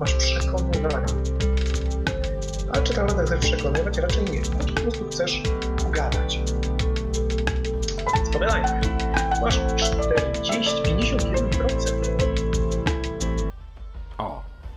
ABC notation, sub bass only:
X:1
M:4/4
L:1/16
Q:1/4=89
K:Am
V:1 name="Sub bass" clef=bass
C,,12 G,,,4 | B,,,12 z4 | B,,,12- B,,,2 ^F,,,2 | A,,,12 z4 |
A,,,12 z2 A,,, G,,, |]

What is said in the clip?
Masz przekonywanie. Ale czy tak naprawdę chcesz przekonywać? Raczej nie. Raczej po prostu chcesz pogadać. No więc pogadajmy. Masz 40, 51%. O,